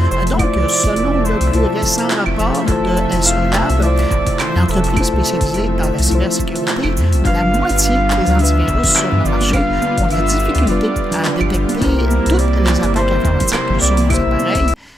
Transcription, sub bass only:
0.11 0.48 F1 medium
0.55 0.64 C2 medium
0.84 1.34 F1 medium
1.40 1.50 C2 medium
1.53 1.65 C2 medium
2.26 2.36 F1 medium
2.39 2.51 F1 loud
2.68 3.05 F1 medium
3.12 3.63 F1 medium
3.69 4.05 C2 medium
4.11 4.22 A1 medium
4.55 4.65 F2 loud
4.68 5.05 F1 medium
5.13 5.22 C2 medium
5.41 5.91 F1 medium
5.99 6.08 C2 medium
6.11 6.23 C2 loud
6.84 6.98 F1 loud
6.97 7.14 F2 loud
7.12 7.22 C2 loud
7.25 7.63 G1 medium
7.70 8.20 G1 medium
8.27 8.62 D2 medium
8.68 8.79 B1 medium
9.12 9.22 G2 loud
9.25 9.63 G1 medium
9.69 9.79 F1 medium
9.97 10.48 G1 medium
10.55 10.64 D2 medium
10.67 10.79 F1 medium
11.40 11.50 G1 medium
11.53 11.65 G1 loud
11.82 12.20 C2 loud
12.26 12.77 C2 medium
12.83 13.19 G1 medium
13.25 13.36 E2 medium
13.69 13.79 G1 loud
13.82 14.20 C2 medium
14.26 14.36 A#1 loud
14.55 14.74 C2 medium

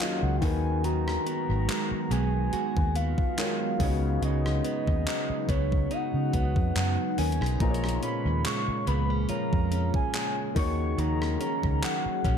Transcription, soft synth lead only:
0.01 0.25 F5 medium
0.24 0.39 F#5 loud
0.37 0.45 G5 medium
0.43 0.84 G#5 loud
0.85 2.13 A#5 loud
2.12 2.97 G#5 loud
2.96 4.22 F5 loud
4.23 5.51 D#5 loud
5.50 5.93 C#5 medium
5.92 6.76 F#5 loud
6.77 7.20 F#5 loud
7.19 7.60 G#5 loud
7.61 8.00 A#5 loud
8.04 8.42 B5 loud
8.46 8.85 C#6 loud
8.88 9.27 B5 loud
9.30 9.91 A#5 loud
9.95 10.53 G#5 loud
10.57 11.01 C#6 loud
10.99 11.41 A#5 loud
11.42 11.85 A#5 loud
11.84 12.37 F#5 loud

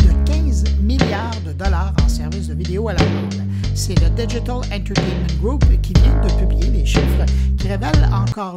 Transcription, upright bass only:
0.00 0.95 C#2 medium
0.98 1.61 F2 medium
1.65 1.96 D2 medium
1.98 2.94 D#2 medium
2.98 3.60 G2 medium
3.63 3.94 G1 medium
3.97 4.92 G#1 medium
4.97 5.59 C2 medium
5.62 5.93 G1 medium
5.96 6.91 G#1 medium
6.95 7.57 C2 medium
7.60 7.91 A1 medium
7.93 8.32 A#1 medium

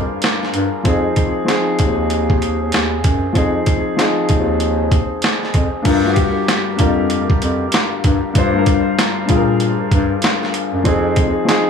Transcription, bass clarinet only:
0.00 0.19 F2 loud
0.54 0.69 G2 loud
0.85 1.09 F2 loud
1.80 2.69 D#2 loud
2.73 3.06 D#2 medium
3.05 3.28 F#2 medium
3.35 3.59 F2 loud
4.30 5.19 D#2 loud
5.54 5.69 F2 medium
5.85 6.33 G2 loud
6.80 7.27 F2 loud
7.42 7.66 F2 loud
8.04 8.19 G2 medium
8.35 8.83 G2 loud
9.30 9.77 A#2 medium
9.92 10.16 G2 loud
10.73 10.83 F#2 loud
10.85 11.33 F2 loud

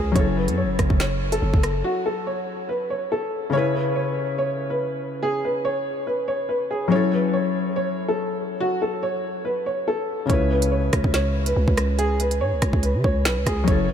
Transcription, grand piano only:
0.00 0.14 G#4 medium
0.16 0.35 C#5 loud
0.37 0.56 B4 medium
0.57 0.97 C#5 medium
1.00 1.31 C#5 medium
1.32 1.81 A4 medium
1.84 2.04 F#4 loud
2.06 2.25 A4 medium
2.27 2.67 C#5 medium
2.69 2.88 B4 medium
2.90 3.10 C#5 medium
3.12 3.51 A4 medium
3.53 3.73 C#5 loud
3.75 3.94 B4 medium
3.96 4.35 C#5 medium
4.38 4.69 C#5 medium
4.70 5.19 B4 medium
5.23 5.42 G#4 loud
5.45 5.64 B4 medium
5.65 6.05 C#5 medium
6.07 6.27 B4 medium
6.28 6.48 C#5 medium
6.49 6.69 B4 medium
6.71 6.90 G#4 medium
6.92 7.11 C#5 loud
7.13 7.32 B4 medium
7.33 7.73 C#5 medium
7.76 8.07 C#5 medium
8.08 8.57 A4 medium
8.60 8.80 F#4 loud
8.82 9.01 A4 medium
9.03 9.43 C#5 medium
9.45 9.64 B4 medium
9.66 9.86 C#5 medium
9.88 10.27 A4 medium
10.29 10.49 C#5 loud
10.51 10.70 B4 medium
10.72 11.11 C#5 medium
11.14 11.45 C#5 medium
11.46 11.95 B4 medium
11.99 12.18 G#4 loud
12.21 12.40 B4 medium
12.41 12.81 C#5 medium
12.83 13.03 B4 medium
13.04 13.24 C#5 medium
13.25 13.45 B4 medium
13.47 13.66 G#4 medium
13.68 13.87 C#5 loud
13.89 13.94 B4 medium

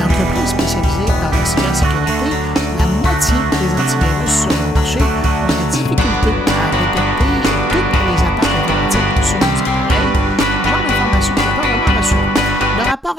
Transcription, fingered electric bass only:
0.10 0.33 E1 medium
0.36 0.58 E1 medium
0.61 0.82 E1 medium
0.84 1.06 E1 medium
1.08 1.31 E1 medium
1.33 1.55 E1 medium
1.59 1.80 C2 medium
1.82 2.04 D2 medium
2.08 2.29 D2 medium
2.32 2.54 D2 medium
2.58 2.79 D2 medium
2.80 3.02 D2 medium
3.04 3.27 D2 medium
3.29 3.51 D2 medium
3.53 3.75 D2 medium
3.78 4.00 C3 medium
4.02 4.24 D2 medium
4.27 4.49 D2 loud
4.51 4.73 D2 medium
4.75 4.98 D2 medium
5.00 5.22 D2 medium
5.25 5.47 D2 medium
5.50 5.72 D2 medium
5.74 5.96 C3 medium
5.99 6.14 G1 medium
6.22 6.38 G1 medium
6.48 6.63 G1 medium
6.72 6.88 G1 medium
6.97 7.12 G1 medium
7.21 7.36 G1 medium
7.46 7.61 G1 medium
7.71 7.86 G1 medium
7.94 8.10 G1 medium
8.19 8.34 G1 medium
8.45 8.60 G1 medium
8.70 8.84 G1 medium
8.94 9.09 G1 loud
9.17 9.32 G1 medium
9.42 9.57 C2 medium
9.67 9.82 C2 medium
9.90 10.06 G1 medium
10.15 10.30 G1 loud
10.40 10.55 G1 medium
10.64 10.80 G1 medium
10.89 11.04 G1 loud
11.13 11.28 G1 medium
11.38 11.53 G1 loud
11.63 11.78 G1 medium
11.87 12.02 G1 medium
12.11 12.27 G1 medium
12.37 12.52 G1 medium
12.61 12.76 G1 medium
12.85 12.92 G1 medium

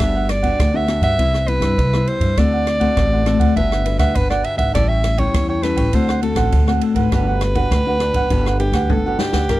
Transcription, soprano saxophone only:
0.00 0.31 E5 medium
0.30 0.78 D5 medium
0.76 1.03 E5 medium
1.04 1.49 E5 loud
1.48 2.09 B4 medium
2.08 2.40 C5 medium
2.38 3.56 D5 loud
3.56 3.98 E5 medium
4.00 4.17 E5 medium
4.16 4.29 B4 medium
4.30 4.46 D5 medium
4.45 4.57 E5 medium
4.58 4.73 E5 medium
4.74 4.90 D5 medium
4.88 5.21 E5 medium
5.19 5.49 C#5 medium
5.49 5.64 C#5 medium
5.63 5.96 B4 medium
5.95 6.22 C5 medium
6.23 6.67 A4 medium
6.95 8.55 B4 medium
8.59 8.92 G4 medium
8.91 9.19 A4 medium
9.19 9.59 G4 medium

